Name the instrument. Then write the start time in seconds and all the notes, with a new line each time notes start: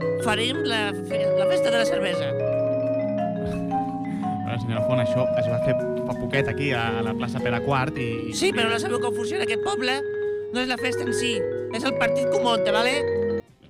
marimba
0.01 G#2 B4
0.20 F#4
0.37 D#4
0.54 C#4 G#4
0.72 D#4
0.92 F#3
1.11 D#3 C#5
1.18 C#5
1.25 F#4 C#5
1.31 C#5
1.37 C#5
1.44 D#4 C#5
1.50 C#5
1.57 C#5
1.63 C#4 C#5
1.72 C#5
1.79 D#4 C#5
1.87 B4
1.98 F#3
2.13 A#2 C#5
2.31 G#4
2.40 D#5
2.47 C#4 D#5
2.53 D#5
2.59 D#5
2.65 C4 D#5
2.73 D#5
2.80 C#4 D#5
2.87 D#5
2.94 D#5
2.99 G#3 D#5
3.09 D#5
3.18 F3 F5
3.36 G#4
3.54 C#4
3.71 C4 G5
3.89 C#4
4.05 G#3
4.22 G#2 F#5
4.40 F#3
4.58 B3
4.75 A#3 D#5
4.83 D#5
4.90 B3 D#5
4.97 D#5
5.05 D#5
5.11 F#3 D#5
5.18 D#5
5.26 D#3 D#5
5.34 D#5
5.40 D#5
5.45 F#3 D#5
5.55 D#5
5.62 B3 D#5
5.70 D#5
5.79 A#3 F#4
5.98 B3
6.16 F#3
6.33 F#2 G#4
6.51 F#4
6.68 A#3
6.87 G#3 A#4
7.03 A#3
7.20 F#3
7.39 E2 B4
7.57 G#4
7.77 D#4
7.96 C#4 A#4
8.13 D#4
8.32 G#3
8.48 G#2 A#3 F#4
8.52 G#4
8.61 G#4
8.68 G#4
8.76 G#4
8.84 G#4
8.92 G#4
9.00 G#4
9.08 G#4
9.16 G#4
9.25 G#4
9.32 G#4
9.40 G#4
9.47 G#4
9.55 G#4
9.63 G#4
9.73 G#4
9.80 G#4
9.89 G#4
9.98 G#4
10.05 G#4
10.14 G#4
10.22 G#4
10.78 G#2 A#4
10.93 F#4
10.97 B3
11.07 G#4
11.14 F#4
11.19 A#4
11.33 E4 B4
11.52 F#4
11.71 B3
11.88 D#3 C#5
11.96 C#5
12.04 B3 C#5
12.11 C#5
12.18 C#5
12.23 F#4 C#5
12.34 C#5
12.41 E4 C#5
12.50 C#5
12.57 F#4 C#5
12.68 B4
12.76 B3
12.93 F#2 A#4
13.00 A#4
13.08 G#3 A#4
13.16 A#4
13.22 A#4
13.28 E4 A#4